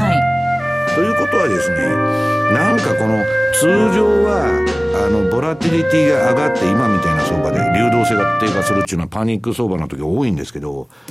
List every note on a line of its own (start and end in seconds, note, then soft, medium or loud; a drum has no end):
0.00 0.85 F1 medium
0.00 1.77 C4 soft
0.00 1.84 D4 soft
0.00 1.86 F4 soft
0.00 1.88 A4 soft
0.00 0.61 F5 medium
0.60 1.57 D5 medium
0.87 1.79 G1 medium
0.87 brush sweep soft
0.87 snare soft
0.87 hi-hat pedal soft
1.56 1.89 C5 medium
1.78 3.70 C4 soft
1.82 3.69 A1 medium
1.82 3.72 D#4 soft
1.82 3.74 G4 soft
1.82 brush sweep soft
1.88 3.76 C5 medium
1.88 2.80 D5 medium
2.77 brush sweep soft
2.77 snare soft
2.77 hi-hat pedal soft
2.84 3.80 C5 medium
3.69 5.60 A#3 soft
3.69 brush sweep soft
3.73 5.27 D2 medium
3.73 5.62 C4 soft
3.73 5.64 F#4 soft
3.78 4.43 A#4 medium
3.78 5.66 A#4 medium
4.42 4.73 F#4 medium
4.66 brush sweep soft
4.66 snare soft
4.66 hi-hat pedal medium
4.72 5.46 A#4 medium
5.30 muted upright bass stroke soft
5.61 7.15 G1 medium
5.61 brush sweep soft
5.61 snare soft
5.68 6.63 C5 medium
6.21 8.85 A#3 soft
6.21 7.21 C4 soft
6.28 8.85 F4 soft
6.32 8.85 A#4 medium
6.55 brush sweep soft
6.55 snare soft
6.55 hi-hat pedal soft
6.62 7.29 D5 medium
7.19 8.85 D3 soft
7.19 8.85 C4 soft
7.19 muted upright bass stroke soft
7.19 snare soft
7.24 8.85 G4 soft
7.24 7.59 D#5 medium
7.51 8.85 A#1 medium
7.51 brush sweep soft
7.58 8.17 F5 medium
8.19 8.47 D5 medium
8.46 brush sweep soft
8.46 snare soft
8.46 hi-hat pedal soft
8.53 8.85 D5 medium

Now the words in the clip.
はい、ということはですね、なんかこの通常は、あの、ボラティリティが上がって今みたいな相場で流動性が低下するっていうのはパニック相場の時多いんですけど、